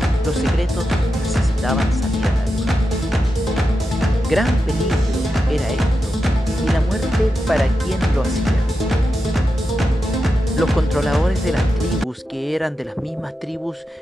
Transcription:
Already playing: A2 A3
0.02 A4, kick, snare, clap, closed hi-hat, tambourine, shaker
0.14 A3, tambourine
0.24 A1 A#3, open hi-hat, ride, shaker
0.36 A1 E3 A3 C4 A4, closed hi-hat, tambourine
0.46 A3, kick, clap, closed hi-hat, tambourine, shaker
0.58 A3, tambourine
0.69 A1 E4, open hi-hat, ride, shaker
0.80 A1 A4, closed hi-hat, tambourine
0.91 E3 A3 A4, kick, snare, clap, closed hi-hat, tambourine, shaker
1.02 A#3, closed hi-hat, tambourine
1.13 A1 E3 A3 C4 A4, open hi-hat, ride
1.25 A1 A3, closed hi-hat, tambourine
1.36 E3 A3 A4, kick, clap, closed hi-hat, tambourine, shaker
1.46 E4, snare, tambourine
1.58 A1 A4, open hi-hat, ride, shaker
1.69 A1 E3 A3 A4, snare, closed hi-hat, tambourine
1.80 A#3, kick, snare, clap, closed hi-hat, tambourine, shaker
1.91 C4, tambourine
2.02 A1 A3, open hi-hat, ride, shaker
2.13 A1 E3 A3 A4, closed hi-hat, tambourine
2.24 E4, kick, clap, closed hi-hat, tambourine, shaker
2.36 A4, closed hi-hat, tambourine
2.47 A1 A3, open hi-hat, ride
2.58 A1 A#3, closed hi-hat, tambourine
2.69 E3 A3 C4 A4, kick, snare, clap, closed hi-hat, tambourine, shaker
2.80 A3, tambourine
2.91 A1 E3 A3 A4, snare, open hi-hat, ride, shaker
3.02 A1 E4, closed hi-hat, tambourine
3.13 E3 A3 A4, kick, clap, closed hi-hat, tambourine, shaker
3.24 A3, snare, tambourine, shaker
3.36 A1 A#3, open hi-hat, ride
3.46 A1 E3 A3 C4 A4, closed hi-hat, tambourine, shaker
3.58 A3, kick, snare, clap, closed hi-hat, tambourine, shaker
3.69 A3, tambourine
3.80 A1 E4, open hi-hat, ride, shaker
3.91 A1 E3 A3 A4, closed hi-hat, tambourine
4.02 A3, kick, snare, clap, closed hi-hat, tambourine, shaker
4.13 A#3, tambourine
4.24 A1 C4, open hi-hat, ride, shaker
4.36 A1 A3, closed hi-hat, tambourine
4.47 E3 A3 A4, kick, snare, clap, closed hi-hat, tambourine, shaker
4.57 E4, closed hi-hat, tambourine
4.69 A1 E3 A3 A4, open hi-hat, ride
4.80 A1 A3, closed hi-hat, tambourine
4.90 A2 E3 A3 A4, kick, clap, closed hi-hat, tambourine, crash, shaker
5.02 A#3, snare, tambourine
5.13 A1 C4, open hi-hat, ride, shaker
5.24 A1 E3 A3 A4, snare, closed hi-hat, tambourine
5.35 A3, kick, snare, clap, closed hi-hat, tambourine, shaker
5.47 C4, tambourine
5.58 A1 A4, open hi-hat, ride, shaker
5.69 A1 E3 A3 A4, closed hi-hat, tambourine
5.80 A#3, kick, clap, closed hi-hat, tambourine, shaker
5.91 C4, closed hi-hat, tambourine
6.02 A1 A3, open hi-hat, ride, shaker
6.13 A1 A3, closed hi-hat, tambourine
6.24 E3 A3 C4 A4, kick, snare, clap, closed hi-hat, tambourine, shaker
6.36 A4, tambourine
6.46 A1 E3 A3 A4, open hi-hat, ride, shaker
6.58 A1 A#3, closed hi-hat, tambourine
6.69 E3 A3 C4 A4, kick, clap, closed hi-hat, tambourine, shaker
6.80 A3, tambourine
6.91 A1 A3, open hi-hat, ride, shaker
7.02 A1 E3 A3 C4 A4, closed hi-hat, tambourine
7.13 A4, kick, snare, clap, closed hi-hat, tambourine, shaker
7.25 A3, tambourine
7.35 A1 A#3, open hi-hat, ride, shaker
7.47 A1 E3 A3 C4 A4, closed hi-hat, tambourine
7.58 A3, kick, clap, closed hi-hat, tambourine, shaker
7.69 A3, tambourine
7.80 A1 C4, open hi-hat, ride, shaker
7.91 A1 A4, closed hi-hat, tambourine
8.02 E3 A3 A4, kick, snare, clap, closed hi-hat, tambourine, shaker
8.13 A#3, closed hi-hat, tambourine
8.24 A1 E3 A3 C4 A4, open hi-hat, ride
8.36 A1 A3, closed hi-hat, tambourine
8.47 E3 A3 A4, kick, clap, closed hi-hat, tambourine, shaker
8.58 C4, snare, tambourine
8.69 A1 A4, open hi-hat, ride, shaker
8.80 A1 E3 A3 A4, snare, closed hi-hat, tambourine
8.91 A#3, kick, snare, clap, closed hi-hat, tambourine, shaker
9.02 C4, tambourine
9.13 A1 A3, open hi-hat, ride, shaker
9.25 A1 E3 A3 A4, closed hi-hat, tambourine
9.36 C4, kick, clap, closed hi-hat, shaker
9.47 A4, closed hi-hat, tambourine
9.58 A1 A3, open hi-hat, ride, shaker
9.69 A1 A#3, closed hi-hat, tambourine
9.79 E3 A3 C4 A4, kick, snare, clap, closed hi-hat, tambourine, shaker
9.91 A3, tambourine
10.02 A1 E3 A3 A4, open hi-hat, ride, shaker
10.13 A1 C4, closed hi-hat, tambourine
10.24 E3 A3 A4, kick, clap, closed hi-hat, tambourine, shaker
10.36 A3, tambourine
10.47 A1 A#3, open hi-hat, ride, shaker
10.58 A1 E3 A3 C4 A4, closed hi-hat, tambourine
10.69 A3, kick, snare, clap, closed hi-hat, tambourine, shaker
10.80 A3, tambourine
10.91 A1 C4, open hi-hat, ride, shaker
11.02 A1 E3 A3 A4, closed hi-hat, tambourine
11.13 A3, kick, clap, closed hi-hat, tambourine, shaker
11.25 A#3, tambourine
11.35 A1 A3, snare, open hi-hat, ride, shaker
11.47 A1 A#3, closed hi-hat, tambourine
11.57 E3 A3 A#3 A4, kick, snare, clap, closed hi-hat, tambourine, shaker
11.69 A3, closed hi-hat, tambourine
11.80 A1 E3 A3 A4, open hi-hat, ride
11.91 A1 A3, closed hi-hat, tambourine

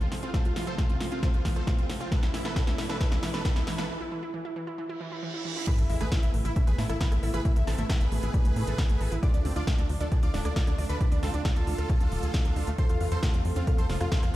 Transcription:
Already playing: C3 F3 A3 F4, riser
0.01 C4 F4, closed hi-hat
0.12 F3, snare, open hi-hat
0.23 C4 F4, closed hi-hat
0.34 F3 A4 C5, kick, snare, closed hi-hat
0.45 F4, closed hi-hat
0.56 E3 F4, snare, open hi-hat
0.67 F3 A4 C5, closed hi-hat
0.78 C3 F4, kick, snare, closed hi-hat
0.89 C4 F4, closed hi-hat
1.00 F3, snare, open hi-hat
1.12 C4 F4, closed hi-hat
1.23 F3 A4 C5, kick, snare, closed hi-hat
1.34 F4, closed hi-hat
1.45 E3 F4, kick, snare, open hi-hat
1.56 F3 A4 C5, closed hi-hat
1.67 C3 F4, kick, snare, closed hi-hat
1.78 C4 F4, closed hi-hat
1.89 F3, snare, open hi-hat
2.00 C4 F4, closed hi-hat
2.12 B2 E3 A3 E4 A4 B4, kick, snare, closed hi-hat
2.23 E4, snare, closed hi-hat
2.34 E3 E4, snare, open hi-hat
2.45 E3 A4 B4, snare, closed hi-hat
2.56 E3 A4 B4, kick, snare, closed hi-hat
2.67 E4, snare, closed hi-hat
2.78 E3 E4, snare, open hi-hat
2.89 E3 A4 B4, snare, closed hi-hat
3.01 E3 A4 B4, kick, snare, closed hi-hat
3.12 E4, snare, closed hi-hat
3.23 E3 E4, snare, open hi-hat
3.34 E3 A4 B4, snare, closed hi-hat
3.45 E3 A4 B4, kick, snare, closed hi-hat
3.56 E4, snare, closed hi-hat
3.67 E3 E4, snare, open hi-hat
3.78 E3 A4 B4, snare, closed hi-hat
3.89 E3
4.01 E4
4.12 E3
4.23 E4
4.34 E3
4.45 E4
4.56 E3
4.67 E4
4.78 E3, reverse cymbal
4.89 E4
5.01 E3
5.12 E4
5.23 E3
5.34 E4
5.45 E3
5.56 E4
5.67 C3 A3 B3 E4 G#4 B4 B5, kick, closed hi-hat, crash, sub drop
5.78 A1 E4 A4 E5, closed hi-hat
5.89 A1 G#3 E4 E5, open hi-hat
6.01 A1 A3 G#4 B4 B5, closed hi-hat
6.12 E3 E4 E5, kick, snare, closed hi-hat
6.23 A1 E4 E5, closed hi-hat
6.34 A1 A3, open hi-hat
6.45 A1 E4 E5, closed hi-hat
6.56 D4 E4 E5, kick, closed hi-hat
6.67 A1 A3 G#4 B4 B5, closed hi-hat
6.78 A2 A3 E4 E5, snare, open hi-hat
6.89 A1 E4 A4 E5, cross-stick, closed hi-hat
7.00 E3 G#4 B4 B5, kick, snare, closed hi-hat
7.11 A1 A3 E4 E5, cross-stick, closed hi-hat
7.23 A1 E4 A4 E5, open hi-hat
7.34 A1 E4 G#4 B4 B5, closed hi-hat
7.45 A3 E4 E5, kick, closed hi-hat
7.56 A1 E4 A4 E5, closed hi-hat
7.67 A1 G#3 C4 A4 A5, snare, open hi-hat
7.78 A1 A3 E4 E5, closed hi-hat
7.89 E3 E4 E5, kick, snare, closed hi-hat
8.00 A1 E4 G#4 B4 B5, closed hi-hat
8.12 A1 A3, open hi-hat
8.23 A1 E4, closed hi-hat
8.34 D4, kick, closed hi-hat
8.45 A1 A3, closed hi-hat
8.56 A2 A3, open hi-hat
8.67 A1 A4, closed hi-hat
8.78 E3, kick, snare, closed hi-hat
8.89 A1 A3, closed hi-hat
9.01 A1 A4, open hi-hat
9.12 A1 E4, closed hi-hat
9.23 D3 F3 A3 D4 F4 D5 D6, kick, closed hi-hat
9.34 D2 D4 D5, closed hi-hat
9.45 D2 C4 D4 D5, open hi-hat
9.56 D2 D4 F4 D5 D6, closed hi-hat
9.67 A3 D4 D5, kick, snare, closed hi-hat
9.78 D2 D4 A4 D5, closed hi-hat
9.89 D2 D4, open hi-hat
10.01 D2 D4 A4 D5, closed hi-hat
10.12 D4 G#4 D5, kick, closed hi-hat
10.23 D2 D4 F4 D5 D6, closed hi-hat
10.34 D1 D4 D5, snare, open hi-hat
10.45 D2 D4 D5, cross-stick, closed hi-hat
10.56 A3 F4 D5 D6, kick, snare, closed hi-hat
10.67 D2 D4 D5, cross-stick, closed hi-hat
10.78 D2 D4 D5, open hi-hat
10.89 D2 D4 A4 B4 B5, closed hi-hat
11.00 D4 D5, kick, closed hi-hat
11.12 D2 D4 D5, closed hi-hat
11.23 D2 C4 F4 A4 A5, snare, open hi-hat
11.34 D2 D4 D5, closed hi-hat
11.45 A3 D4 D5, kick, snare, closed hi-hat
11.56 D2 F4 A4 A5, closed hi-hat
11.67 D2 D4, open hi-hat
11.78 D2 A4, closed hi-hat
11.89 G#4, kick, closed hi-hat
12.01 D2 D4, closed hi-hat
12.12 D1 D4, open hi-hat
12.23 D2 G#4, closed hi-hat
12.34 D4, kick, snare, closed hi-hat
12.45 D2 D4, closed hi-hat
12.56 D2 D4, open hi-hat
12.67 D2 A3, closed hi-hat
12.78 C3 F3 A4 C5 C6, kick, closed hi-hat
12.89 F2 F4 F5, closed hi-hat
13.01 F2 E3 F4 F5, open hi-hat
13.12 F2 F3 A4 C5 C6, closed hi-hat
13.23 C3 F4 F5, kick, snare, closed hi-hat
13.34 F2 C4 F4 F5, closed hi-hat
13.45 F2 F3, open hi-hat
13.56 F2 C4 F4 F5, closed hi-hat
13.67 B3 F4 A4 F5, kick, closed hi-hat
13.78 F2 F3 A4 C5 C6, closed hi-hat
13.89 F1 F3 F4 F5, snare, open hi-hat
14.00 F2 F4 F5, cross-stick, closed hi-hat
14.12 C3 A4 C5 C6, kick, snare, closed hi-hat
14.23 F2 F3 F4 F5, cross-stick, closed hi-hat

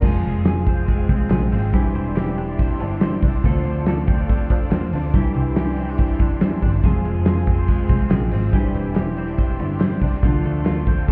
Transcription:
0.02 F1 F3 G#3 C4 F4 G#4 C5 F5 C6, kick, crash
0.23 F1 G#3, ride
0.45 F3 G#3 C4 F4 G#4, snare, clap, ride
0.66 C4, kick, ride
0.88 G#3, kick, ride
1.09 C2 G#3 C4 F4, kick, ride
1.30 A#1 F3 G#3 C4 F4, snare, clap, ride
1.51 G#1 G#3 C4 F4, open hi-hat, ride
1.73 E1 E3 G3 D4 E4 G4 C5 D5 E5, kick, hi-hat pedal, ride
1.95 E1 C4, ride
2.16 G3 D4 E4 G4 C5, snare, clap, ride
2.38 D4, ride
2.59 C4, kick, ride
2.80 G1 D4 E4 C5, ride
3.01 G3 C4 D4 E4 C5, snare, clap, ride
3.22 C2 D4 E4 C5, kick, open hi-hat, ride
3.44 D2 D3 F3 A3 C4 F4 A4 C5 F5, kick, hi-hat pedal, ride
3.65 D2 C4, ride
3.86 A3 C4 F4 A4 C5, snare, clap, ride
4.07 C4, kick, ride
4.20 D4
4.29 C4, kick, ride
4.50 F2 C4 D4 F4 C5, kick, snare, ride
4.71 E2 A3 C4 F4 C5, snare, clap, ride
4.93 D2 C4 D4 F4 C5, open hi-hat, ride
5.14 C2 C3 E3 G3 D4 E4 G4 E5 C6, kick, hi-hat pedal, ride
5.35 C2 C4, ride
5.56 E3 G3 D4 G4, snare, clap, ride
5.60 E4
5.77 C4, ride
5.89 D4
5.98 C4, kick, ride
6.19 E2 G3 D4 E4, kick, ride
6.41 E3 G3 C4 D4, snare, clap, ride
6.45 E4
6.62 G1 G3 D4 E4, kick, open hi-hat, ride
6.84 F1 F3 G#3 C4 F4 G#4 C5 F5 C6, kick, hi-hat pedal, ride
7.05 F1 G#3, ride
7.25 F3 G#3 C4 F4 G#4, snare, clap, ride
7.47 C4, kick, ride
7.68 G#3, kick, ride
7.89 C2 C4 F4, kick, snare, ride
7.93 G#3
8.10 A#1 F3 G#3 C4 F4, snare, clap, ride
8.31 G#1 G#3 C4 F4, open hi-hat, ride
8.53 E1 E3 G3 D4 E4 G4 C5 D5 E5 C6, kick, hi-hat pedal, ride
8.74 E1 C4, ride
8.95 G3 D4 E4 G4 C5, snare, clap, ride
9.17 C4, ride
9.28 D4
9.38 C4, kick, ride
9.59 G1 D4 E4 C5, ride
9.80 G3 C4 D4 E4 C5, snare, clap, ride
10.01 C2 D4 E4 C5, kick, open hi-hat, ride
10.23 D2 D3 F3 C4 D4 F4 A4 F5, kick, hi-hat pedal, ride
10.44 D2 A3, ride
10.65 F3 C4 D4 F4 A4, snare, clap, ride
10.87 C4, kick, ride
11.08 kick, ride

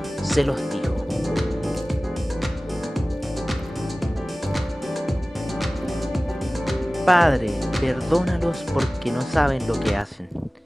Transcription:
Already playing: D4 D5
0.04 open hi-hat, muted conga, low conga
0.18 G1 E3 G3 A3 C4 A4, cross-stick, closed hi-hat, shaker
0.31 kick, clap, closed hi-hat, muted conga, shaker
0.45 shaker
0.57 E3 G#3 B3 D4 G#4, open hi-hat
0.71 cross-stick, closed hi-hat, muted conga, shaker
0.83 A1 E3 G#3 B3 D4 G#4, kick, closed hi-hat, shaker
0.97 muted conga, shaker
1.10 A1, open hi-hat, high conga
1.24 E3 G#3 B3 D4 G#4, closed hi-hat, shaker
1.37 kick, clap, closed hi-hat, muted conga, shaker
1.51 high conga, shaker
1.63 A1 E3 G#3 B3 D4 G#4, open hi-hat, muted conga
1.77 closed hi-hat, shaker
1.90 kick, closed hi-hat, shaker
2.03 E3 G#3 B3 D4 G#4, muted conga, shaker
2.16 A1, kick, open hi-hat, high conga, low conga
2.30 E3 G#3 B3 D4 B4, cross-stick, closed hi-hat, muted conga, shaker
2.43 kick, clap, closed hi-hat, shaker
2.57 shaker
2.69 E3 G#3 B3 D4 G#4, open hi-hat, muted conga
2.83 cross-stick, closed hi-hat, high conga, shaker
2.95 A1 E3 G3 A3 C4 D4 G4 D5, kick, closed hi-hat, shaker
3.10 shaker
3.22 A1, open hi-hat, muted conga
3.36 E3 G3 A3 C4 G4, closed hi-hat, shaker
3.49 kick, clap, closed hi-hat, muted conga, shaker
3.63 shaker
3.75 A1 E3 G3 A3 C4 G4, open hi-hat
3.90 closed hi-hat, muted conga, shaker
4.02 A2, kick, closed hi-hat, shaker
4.15 E3 G3 A3 C4 G4, muted conga, shaker
4.29 open hi-hat, low conga
4.42 G1 E3 G3 A3 C4 A4, cross-stick, closed hi-hat, shaker
4.55 kick, clap, closed hi-hat, muted conga, shaker
4.69 shaker
4.81 E3 G3 A3 C4 G4, open hi-hat, muted conga
4.96 cross-stick, closed hi-hat, shaker
5.08 A1 F3 G3 C4 D4, kick, closed hi-hat, shaker
5.22 muted conga, shaker
5.35 A1, open hi-hat, high conga
5.49 F3 G3 C4 D4 G4, closed hi-hat, muted conga, shaker
5.62 kick, clap, closed hi-hat, shaker
5.75 high conga, shaker
5.88 A1 F3 G3 C4 D4 G4, open hi-hat, muted conga
6.02 closed hi-hat, shaker
6.14 kick, closed hi-hat, muted conga, shaker
6.28 F3 G3 C4 D4 G4, shaker
6.41 A1, kick, open hi-hat, high conga, low conga
6.55 F3 G3 C4 D4 A4, cross-stick, closed hi-hat, muted conga, shaker
6.68 kick, clap, closed hi-hat, shaker
6.82 muted conga, shaker
6.94 F3 G3 C4 D4 G4, open hi-hat
7.08 cross-stick, closed hi-hat, high conga, shaker
7.21 A1 E3 G3 A3 C4 G4, kick, closed hi-hat, muted conga, shaker
7.35 shaker
7.47 A1, open hi-hat, muted conga
7.61 E3 G3 A3 C4 G4, closed hi-hat, shaker
7.74 kick, clap, closed hi-hat, shaker
7.88 muted conga, shaker
8.00 A1 E3 G3 A3 C4 G4, open hi-hat
8.15 closed hi-hat, muted conga, shaker
8.27 A2, kick, closed hi-hat, shaker
8.41 E3 G3 A3 C4 G4, shaker
8.53 open hi-hat, muted conga, low conga
8.67 G1 E3 G3 A3 C4 A4, cross-stick, closed hi-hat, shaker
8.80 kick, clap, closed hi-hat, muted conga, shaker
8.94 shaker
9.07 E3 G#3 B3 D4 G#4, open hi-hat
9.20 cross-stick, closed hi-hat, muted conga, shaker
9.33 A1 E3 G#3 B3 D4 G#4, kick, closed hi-hat, shaker
9.47 muted conga, low conga, shaker
9.60 A1, open hi-hat, high conga
9.74 E3 G#3 B3 D4 G#4, closed hi-hat, shaker
9.87 kick, clap, closed hi-hat, muted conga, shaker

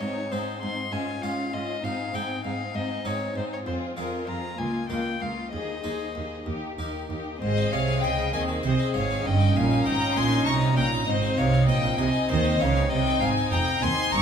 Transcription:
0.00 G#2 G#3 C4 D#4 G#4 C#5
0.31 G#2 C4 D#4 G#4 C5
0.62 G#2 C4 D#4 G#4 C6
0.91 G#2 G#3 C#4 F4 G#4 G#5
1.22 G#2 C#4 F4 G#4 F5
1.53 G#2 C#4 F4 G#4 D#5
1.83 G#2 G#3 C4 D#4 G#4 F5
2.14 G#2 C4 D#4 G#4 G5
2.44 G#2 C4 D#4 G#4 F5
2.75 G#2 C4 D#4 G#4 D#5
3.05 G#2 C4 D#4 G#4 C#5
3.36 G#2 C4 D#4 G#4 C5
3.53 C#5
3.66 F2 C4 F4 G#4 C5
3.97 F2 C4 F4 G#4 A#4
4.27 F2 C4 F4 G#4 A#5
4.58 C#2 A#3 F4 A#4 G#5
4.89 C#2 A#3 F4 A#4 G5
5.21 C#2 A#3 F4 A#4 F5
5.52 D#2 D#4 G#4 C5 D#5
5.83 D#2 D#4 G#4 C5
6.14 D#2 D#4 G#4 C5
6.46 D#2 D#4 G4 A#4
6.77 D#2 D#4 G4 A#4
7.10 D#2 D#4 G4 A#4
7.39 G#1 G#2 C4 G#4 C5 D#5
7.57 D#4
7.71 C2 C3 G#4 C#5 F5
7.88 D#4
8.02 C#2 C#3 D#5 G5
8.18 F5
8.33 D#2 D#3 C4 G#4 D#5 G#5
8.48 D#4
8.63 C2 C3 C5 D#5
8.79 D#4
8.94 G#1 G#2 G#4 C#5 F5
9.10 D#4
9.25 G1 G2 C#4 D#4 D#5 G5
9.40 D#4
9.56 A#1 A#2 A#4 F5 G#5
9.71 D#4
9.85 G#1 G#2 D#5 G5 A#5
10.01 F5
10.16 A#1 A#2 D#5 G#5 C6
10.32 D#4
10.46 C2 C3 D#5 A#5 C#6
10.61 D#4
10.77 A#1 A#2 A#4 G5 A#5
10.93 D#4
11.07 G#1 G#2 C4 D#4 C5 D#5
11.22 D#4
11.38 C2 C3 G#4 C#5 F5
11.53 D#4
11.68 A#1 A#2 D#5 G5
11.84 F5
11.98 C2 C3 C4 D#4 D#5 G#5
12.13 D#4
12.29 D#2 D#3 C5 D#5
12.44 D#4
12.60 C#2 C#3 G#4 C#5 F5
12.76 D#4
12.90 C2 C3 C4 D#4 D#5 G5
13.07 D#4
13.20 G#1 G#2 G#4 F5 G#5
13.37 D#4
13.51 F1 F2 D#5 G5 A#5
13.68 F5
13.81 D#2 C4 D#4 D#5 G#5 C6
13.98 D#4
14.12 G1 G2 D#5 A#5 C#6

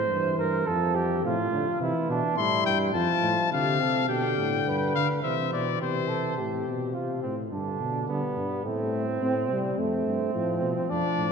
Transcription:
Already playing: A2 C5
0.10 G2 E3
0.38 G2 A#4
0.67 F2 F3 A4
0.95 G4
1.24 A2 C3 F4
1.51 A2 D3
1.80 C3 E3 E4
2.08 B2 D4
2.36 A2 G3 E4 C6
2.66 G2 G5
2.94 F2 F3 F4 A5
3.23 A2
3.51 C3 D3 G4 F5
3.80 C3 A4
4.08 B2 D3 G4 G5
4.37 A2
4.66 G2 B4
4.95 D3 F5
5.23 C3 E3 C5 E5
5.52 B2 D5
5.80 C3 G4 C5
6.08 A4
6.37 A2 C3 G4
6.67 B2
6.93 C3 F4
7.23 A2 C4
7.51 G2 D3 D4
7.80 B2
8.08 D3 G3 B3
8.37 G2
8.64 A2 A3 C4
9.21 A2 C4
9.50 C3 G3
9.77 F2 A3 C4
10.06 G2
10.34 A2 F3
10.62 B2
10.90 F2 F3 D4 D5
11.18 A2

